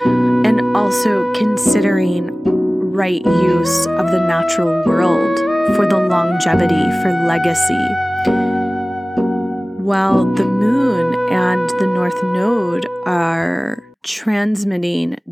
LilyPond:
<<
  \new Staff \with { instrumentName = "Flugelhorn" } { \time 4/4 \key b \major \tempo 4 = 71 b'8 b'2 r4. | b'8 cis''16 dis''16 e''8. dis''16 cis''8. dis''8. e''16 fis''16~ | fis''2.~ fis''8 r8 | b'1 | }
  \new Staff \with { instrumentName = "Felt piano" } { \time 4/4 \key b \major <fis cis' dis' fis'>2 <fis cis' dis' b'>4 <fis cis' dis' fis'>4 | <gis b e' b'>2 <gis b e' ais'>4 <gis b e' fis'>4 | <fis ais cis' ais'>2 <fis ais cis' ais'>4 <fis ais cis' ais'>4 | <fis cis' dis' b'>1 | }
  \new Staff \with { instrumentName = "Felt piano" } { \clef bass \time 4/4 \key b \major <b,, b,>1 | <e, e>1 | <fis,, fis,>1 | b,,1 | }
>>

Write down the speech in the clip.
and also considering right use of the natural world for the longevity, for legacy. While the moon and the north node are transmitting